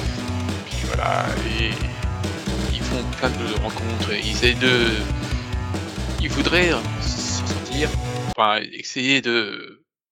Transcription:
0.05 B1 B2, kick, ride
0.17 B2, snare
0.28 F#2, ride
0.40 ride
0.49 E3, snare, ride
0.71 B1, open hi-hat
0.83 snare
0.93 B2, kick, ride
1.05 B2, ride
1.15 ride
1.27 B1, snare
1.37 E3, snare, ride
1.49 D3, snare
1.59 B2, kick, ride
1.71 snare
1.81 B1 B2, kick, ride
1.93 B2
2.03 F#2, kick, ride
2.24 E3, snare, ride
2.36 snare
2.46 B1, snare, ride
2.52 snare, ride
2.58 snare, ride
2.63 snare, ride
2.68 B1, kick, ride
2.80 B2, snare
2.91 snare, ride
3.03 B1
3.12 E3, ride
3.24 D2 D3, snare
3.34 F#2, ride
3.46 snare
3.56 B1 B2, kick, ride
3.68 B2, snare
3.78 F#2, ride
3.90 ride
3.99 E3, snare, ride
4.22 B1, open hi-hat
4.34 snare
4.43 B2, kick, ride
4.55 B2, ride
4.65 snare, ride
4.71 snare, ride
4.77 B1, snare, ride
4.82 snare, ride
4.87 E3, snare, ride
4.99 D3, snare
5.10 B2, kick, ride
5.22 snare
5.31 B1 B2, kick, ride
5.43 B2
5.53 F#2, kick, ride
5.74 E3, snare, ride
5.87 snare
5.96 B1, snare, ride
6.08 snare
6.18 B1, kick, ride
6.30 B2, snare
6.40 snare, ride
6.53 B1
6.62 B1 E3, snare, ride
6.74 D3, snare
6.84 A2, ride
6.97 A1
7.06 B1 B2 D3 B3 F#4, kick, ride
7.18 B2, snare
7.28 F#2, ride
7.40 ride
7.50 E3, snare, ride
7.72 B1, open hi-hat
7.84 snare
7.94 B2, kick, ride
8.05 B2, ride
8.16 ride
8.28 B1, snare

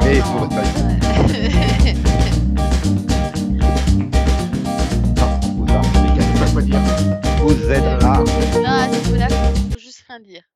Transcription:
Already playing: D#3 A#3 D#5
0.00 C2 A#3 D#4 G4, snare
0.13 D#3 D#4 G4, kick, snare, shekere
0.24 D#3 F3 A#3 D4 D#4 G4, closed hi-hat, shekere
0.37 C3 D#3, closed hi-hat
0.50 A#3 D#4 G4 G5, open hi-hat, high conga, low conga, shekere
0.63 D#3, kick, snare, shekere
0.76 A#1 D#3 F3 A#3 D4 F5, closed hi-hat, shekere
0.89 D#5, closed hi-hat, high conga
1.01 C2 D#3 A#3 D#4 G4, snare, closed hi-hat, low conga, shekere
1.16 shekere
1.27 D#3 A#3 D4 C5, closed hi-hat, high conga, shekere
1.42 C2
1.53 A#1 F3 A#3 D#4 G4, kick, open hi-hat, low conga, shekere
1.67 snare, closed hi-hat, high conga
1.79 C2 C3 D#3 A#3 D4, kick, closed hi-hat, low conga, shekere
1.94 snare, closed hi-hat
2.04 A#1 D#3 A#3 D#4 G4, kick, snare, closed hi-hat, high conga, shekere
2.19 kick, snare, shekere
2.32 D#3 A#3 D4, closed hi-hat, shekere
2.45 C2, high conga
2.57 D3 A#3 D#4 G4, open hi-hat, high conga, low conga, shekere
2.71 F3, kick, snare, shekere
2.83 G2 D#3 A#3 D4, closed hi-hat, shekere
2.97 closed hi-hat, high conga
3.09 C2 D3 A#3 D#4 G4, snare, closed hi-hat, low conga, shekere
3.23 closed hi-hat, shekere
3.34 D#3 A#3 D4, muted fingered electric bass stroke, closed hi-hat, high conga, shekere
3.50 C2
3.61 C2 D3 A#3 D#4 G4, kick, snare, open hi-hat, low conga, shekere
3.75 snare, closed hi-hat
3.87 G2 D#3 A#3 D4, kick, closed hi-hat, shekere
4.01 C3
4.13 C2 A#3 D#4 G4, kick, snare, closed hi-hat, high conga, shekere
4.26 D#3 D#4 G4, kick, snare, shekere
4.38 D#3 F3 A#3 C4, closed hi-hat, shekere
4.52 C3 D#3, snare, closed hi-hat, high conga
4.64 A#3 D#4 G4 F5, open hi-hat, high conga, low conga, shekere
4.78 D#3, kick, snare, shekere
4.90 A#1 D3 D#3 F3 A#3 D#5, closed hi-hat, high conga, shekere
5.04 closed hi-hat, high conga
5.16 C2 D#3 A#3 D#4 G4, kick, snare, closed hi-hat, low conga, shekere
5.30 F5, shekere
5.42 D#3 A#3 D4 G5, closed hi-hat, high conga, shekere
5.57 C2
5.67 A#1 F3 A#3 D#4 G4 A#5, kick, closed hi-hat, low conga, shekere
5.82 snare, closed hi-hat, high conga
5.94 C2 C3 D#3 A#3 D4 D#4 G4, kick, closed hi-hat, low conga, shekere
6.08 kick
6.19 A#1 D#3 A#3 G4, muted clean electric guitar stroke, snare, closed hi-hat, high conga, shekere
6.34 D#4 G4, snare, closed hi-hat, shekere
6.46 D#3, closed hi-hat, shekere
6.60 C2, closed hi-hat, high conga
6.71 D3 A#3 D#4 G4 D#5, open hi-hat, high conga, low conga, shekere
6.85 F3 D#5, snare, closed hi-hat, shekere
6.97 G2 D#3, closed hi-hat, high conga, shekere
7.11 high conga
7.23 C2 D3 A#3 G4, snare, closed hi-hat, shekere
7.37 A#4, kick, shekere
7.48 D#3, muted fingered electric bass stroke, kick, closed hi-hat, high conga, shekere
7.63 C2, closed hi-hat
7.74 C2 D3 A#3 D#4 G4, closed hi-hat, low conga, shekere
8.00 G2 D#3 A#3 D4, kick, closed hi-hat, low conga, shekere
8.14 C3 A#4, kick, closed hi-hat
8.26 C2 D#4 G4, snare, closed hi-hat, high conga, shekere
8.40 D#3 D#4 G4, snare, closed hi-hat, shekere
8.52 F3 A#4, closed hi-hat, shekere
8.66 C3 D#3, high conga
8.78 A#3 D#4 G4, open hi-hat, high conga, low conga, shekere
8.92 D#3, snare, shekere
9.04 A#1 F3, closed hi-hat, shekere
9.18 closed hi-hat, high conga
9.29 C2 A#3 D#4 G4, muted clean electric guitar stroke, snare, closed hi-hat, low conga, shekere
9.43 kick, snare, shekere
9.55 kick, closed hi-hat, high conga, shekere
9.70 C2, snare, closed hi-hat

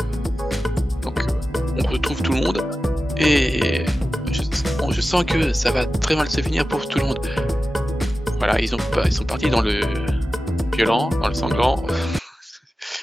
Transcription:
Already playing: C#3 A3 B3 G#4
0.00 A1
0.13 low bongo, shaker
0.25 F#1, kick, high bongo, shaker
0.39 G#4 B4 C#5, shaker
0.51 G#1, snare, low conga, shaker
0.65 A1, cross-stick, shaker
0.77 C2 D3 C4 E4, kick, low conga, shaker
0.90 shaker
1.02 high bongo, low bongo, shaker
1.16 B1 E4 B4 D5, cross-stick, mid tom, shaker
1.29 kick, high bongo, shaker
1.42 shaker
1.54 B1 E4 B4 D5, cross-stick, shaker
1.67 high bongo, shaker
1.80 C2, kick, low conga, shaker
1.94 shaker
2.06 cross-stick, shaker
2.20 E2, low bongo, shaker
2.32 kick, high bongo, shaker
2.45 cross-stick, shaker
2.58 E4 B4 D5, cross-stick, low conga, shaker
2.72 shaker
2.84 C2 E4 B4 D5, kick, low conga, shaker
2.97 shaker
3.09 high bongo, low bongo, shaker
3.23 C2 E4 B4 D5, cross-stick, mid tom, shaker
3.36 kick, high bongo, shaker
3.49 shaker
3.61 E2 E4 B4 D5, cross-stick, shaker
3.74 high bongo, shaker
3.87 C2, kick, snare, low conga, shaker
4.01 A1, mid tom, shaker
4.13 cross-stick, shaker
4.27 B1, low bongo, shaker
4.39 kick, high bongo, shaker
4.52 C2, snare, shaker
4.65 C2 E4 B4 D5, snare, open hi-hat, low conga, shaker
4.79 B1, cross-stick, shaker
4.91 A1 C#3 A3 B3 G#4, kick, low conga, shaker
5.04 shaker
5.16 high bongo, low bongo, shaker
5.30 G#1 G#4 B4 C#5, cross-stick, mid tom, shaker
5.42 kick, high bongo, shaker
5.56 shaker
5.68 G#1 G#4 B4 C#5, cross-stick, shaker
5.81 high bongo, shaker
5.94 A1, kick, low conga, shaker
6.08 shaker
6.19 cross-stick, shaker
6.33 B1, low bongo, shaker
6.45 kick, high bongo, shaker
6.59 cross-stick, shaker
6.71 G#4 B4 C#5, cross-stick, low conga, shaker
6.86 shaker
6.97 A1 G#4 B4 C#5, kick, low conga, shaker
7.10 shaker
7.23 high bongo, low bongo, shaker
7.37 A1 G#4 B4 C#5, cross-stick, mid tom, shaker
7.49 kick, high bongo, shaker
7.63 shaker
7.75 B1 G#4 B4 C#5, cross-stick, shaker
7.88 high bongo, shaker
8.01 kick, snare, low conga, shaker
8.15 shaker
8.26 A1, cross-stick, shaker
8.40 low bongo, shaker
8.52 F#1, kick, high bongo, shaker
8.66 shaker
8.78 G#1 G#4 B4 C#5, snare, low conga, shaker
8.92 A1, cross-stick, shaker
9.04 C2 D3 C4 E4, kick, low conga, shaker
9.17 shaker
9.30 high bongo, low bongo, shaker
9.44 B1 E4 B4 D5, cross-stick, mid tom, shaker
9.56 kick, high bongo, shaker
9.70 shaker
9.82 B1 E4 B4 D5, cross-stick, shaker
9.95 high bongo, shaker
10.08 C2, kick, low conga, shaker
10.22 shaker
10.33 cross-stick, shaker
10.47 E2, low bongo, shaker
10.59 kick, high bongo, shaker
10.73 cross-stick, shaker
10.85 E4 B4 D5, cross-stick, low conga, shaker
10.99 shaker
11.11 C2 E4 B4 D5, kick, low conga, shaker
11.24 shaker
11.37 high bongo, low bongo, shaker
11.50 C2 E4 B4 D5, cross-stick, mid tom, shaker
11.63 kick, high bongo, shaker
11.77 shaker
11.89 E2 E4 B4 D5, cross-stick, shaker
12.02 high bongo, shaker
12.14 kick, snare, low conga, shaker

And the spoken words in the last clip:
donc on retrouve tout le monde et je, on- je sens que ça va très mal se finir pour tout le monde. Voilà, ils ont pas, ils sont partis dans le violent, dans le sanglant